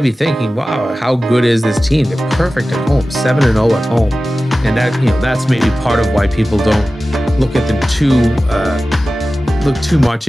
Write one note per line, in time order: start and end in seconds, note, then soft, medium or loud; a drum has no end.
0.25 0.45 C4 loud
0.25 0.45 D#4 medium
0.25 0.45 G#4 medium
0.25 0.45 D#5 loud
0.67 0.93 C4 medium
0.67 0.93 D#4 medium
0.67 0.93 G#4 medium
0.67 0.93 D#5 loud
1.22 1.41 C4 medium
1.22 1.41 D#4 medium
1.22 1.41 G#4 medium
1.22 1.41 D#5 medium
1.63 1.77 C4 medium
1.63 1.77 D#4 medium
1.63 1.77 G#4 medium
1.63 1.77 D5 medium
1.77 5.86 C3 medium
1.77 3.95 G3 medium
1.77 5.86 D#4 medium
1.77 kick loud
1.77 shaker medium
1.91 closed hi-hat medium
1.91 shaker medium
2.05 2.51 C3 medium
2.05 open hi-hat medium
2.05 tambourine medium
2.05 shaker medium
2.18 2.44 C4 medium
2.18 2.44 D#4 medium
2.18 2.44 G4 medium
2.18 2.44 D#5 medium
2.18 closed hi-hat medium
2.18 shaker medium
2.31 kick loud
2.31 snare loud
2.31 clap loud
2.31 tambourine medium
2.31 shaker medium
2.46 closed hi-hat medium
2.46 shaker medium
2.60 2.83 C3 loud
2.60 open hi-hat medium
2.60 tambourine soft
2.60 shaker medium
2.73 2.93 C4 medium
2.73 2.93 D#4 medium
2.73 2.93 G4 medium
2.73 2.93 D#5 medium
2.73 clap medium
2.73 closed hi-hat medium
2.73 shaker medium
2.87 kick loud
2.87 tambourine medium
2.87 shaker medium
3.01 closed hi-hat medium
3.01 shaker medium
3.14 3.61 C3 medium
3.14 3.40 C4 loud
3.14 3.40 D#4 medium
3.14 3.40 G4 medium
3.14 3.40 D#5 loud
3.14 open hi-hat medium
3.14 tambourine soft
3.14 shaker soft
3.28 closed hi-hat medium
3.28 shaker medium
3.42 kick loud
3.42 snare loud
3.42 clap loud
3.42 tambourine medium
3.42 shaker medium
3.56 closed hi-hat medium
3.56 shaker medium
3.70 4.16 C3 medium
3.70 3.89 C4 medium
3.70 3.89 D#4 medium
3.70 3.89 G4 medium
3.70 3.89 D#5 loud
3.70 open hi-hat medium
3.70 tambourine soft
3.70 shaker medium
3.83 closed hi-hat loud
3.83 shaker medium
3.97 5.88 F3 medium
3.97 kick loud
3.97 shaker medium
4.11 4.37 C4 medium
4.11 4.37 D#4 medium
4.11 4.37 G4 medium
4.11 4.37 D#5 loud
4.11 closed hi-hat medium
4.11 shaker medium
4.25 4.71 C3 medium
4.25 open hi-hat medium
4.25 tambourine medium
4.25 shaker medium
4.38 closed hi-hat medium
4.38 shaker medium
4.52 kick loud
4.52 snare medium
4.52 clap loud
4.52 tambourine medium
4.52 shaker medium
4.66 4.85 C4 loud
4.66 4.85 D#4 medium
4.66 4.85 G4 medium
4.66 4.86 D#5 loud
4.66 closed hi-hat medium
4.66 shaker medium
4.80 5.03 C3 medium
4.80 open hi-hat medium
4.80 tambourine soft
4.80 shaker medium
4.94 clap medium
4.94 closed hi-hat medium
4.94 shaker medium
5.07 5.33 C4 medium
5.07 5.33 D#4 medium
5.07 5.33 G4 medium
5.07 5.33 D#5 loud
5.07 kick loud
5.07 tambourine medium
5.07 shaker medium
5.21 closed hi-hat medium
5.21 shaker medium
5.35 5.81 C3 medium
5.35 5.61 C6 medium
5.35 open hi-hat medium
5.35 tambourine soft
5.35 shaker medium
5.49 closed hi-hat medium
5.49 shaker medium
5.62 5.82 C4 medium
5.62 5.82 D#4 medium
5.62 5.82 G4 medium
5.62 5.82 D#5 medium
5.62 5.88 G5 medium
5.62 kick loud
5.62 snare loud
5.62 clap loud
5.62 tambourine loud
5.62 shaker medium
5.76 closed hi-hat medium
5.76 shaker medium
5.90 6.36 D2 loud
5.90 10.07 D3 medium
5.90 6.45 A3 loud
5.90 10.07 A3 medium
5.90 6.45 D4 medium
5.90 10.07 F4 medium
5.90 6.45 F4 medium
5.90 6.45 D5 loud
5.90 6.16 F5 medium
5.90 open hi-hat medium
5.90 tambourine soft
5.90 shaker medium
6.03 closed hi-hat loud
6.03 shaker loud
6.17 kick loud
6.17 tambourine soft
6.17 shaker medium
6.31 closed hi-hat medium
6.31 shaker medium
6.45 6.91 D2 medium
6.45 open hi-hat medium
6.45 tambourine medium
6.45 shaker medium
6.58 6.84 A3 medium
6.58 6.84 D4 medium
6.58 6.84 F4 medium
6.58 6.85 D5 loud
6.58 closed hi-hat medium
6.58 shaker medium
6.72 kick loud
6.72 snare loud
6.72 clap loud
6.72 tambourine medium
6.72 shaker medium
6.86 closed hi-hat medium
6.86 shaker medium
7.00 7.23 D2 loud
7.00 open hi-hat medium
7.00 tambourine soft
7.00 shaker medium
7.14 7.33 A3 medium
7.14 7.33 D4 medium
7.14 7.33 F4 medium
7.14 7.33 D5 loud
7.14 clap medium
7.14 closed hi-hat medium
7.14 shaker medium
7.28 kick loud
7.28 tambourine medium
7.28 shaker medium
7.41 closed hi-hat medium
7.41 shaker medium
7.55 8.01 D2 medium
7.55 7.81 A3 loud
7.55 7.81 D4 medium
7.55 7.81 F4 medium
7.55 7.81 D5 loud
7.55 open hi-hat medium
7.55 tambourine soft
7.55 shaker medium
7.69 closed hi-hat medium
7.69 shaker medium
7.82 kick loud
7.82 snare loud
7.82 clap loud
7.82 tambourine medium
7.82 shaker medium
7.97 closed hi-hat medium
7.97 shaker medium
8.10 8.56 D2 medium
8.10 8.29 A3 medium
8.10 8.29 D4 medium
8.10 8.29 F4 medium
8.10 8.29 D5 loud
8.10 open hi-hat medium
8.10 tambourine soft
8.10 shaker medium
8.24 closed hi-hat loud
8.24 shaker medium
8.38 kick loud
8.38 tambourine soft
8.38 shaker medium
8.51 8.77 A3 medium
8.51 8.77 D4 medium
8.51 8.77 F4 medium
8.51 8.77 D5 loud
8.51 closed hi-hat medium
8.51 shaker medium
8.65 9.12 D2 medium
8.65 open hi-hat medium
8.65 tambourine medium
8.65 shaker medium
8.79 closed hi-hat medium
8.79 shaker medium
8.92 kick loud
8.92 snare medium
8.92 clap loud
8.92 tambourine medium
8.92 shaker medium
9.06 9.26 A3 loud
9.06 9.26 D4 medium
9.06 9.26 F4 medium
9.06 9.26 D5 loud
9.06 closed hi-hat medium
9.06 shaker medium
9.20 9.44 D2 loud
9.20 open hi-hat medium
9.20 tambourine soft
9.20 shaker medium
9.34 closed hi-hat medium
9.34 shaker medium
9.48 9.73 A3 medium
9.48 9.73 D4 medium
9.48 9.73 F4 medium
9.48 9.74 G4 loud
9.48 kick loud
9.48 snare medium
9.48 tambourine medium
9.48 shaker medium
9.61 snare medium
9.61 closed hi-hat medium
9.61 shaker medium
9.75 10.07 D2 medium
9.75 snare medium
9.75 open hi-hat medium
9.75 shaker medium
9.89 snare medium
9.89 closed hi-hat medium
9.89 shaker medium
10.03 10.07 A3 medium
10.03 10.07 D4 medium
10.03 10.07 F4 medium
10.03 10.07 D5 medium
10.03 kick loud
10.03 snare medium
10.03 tambourine loud
10.03 shaker medium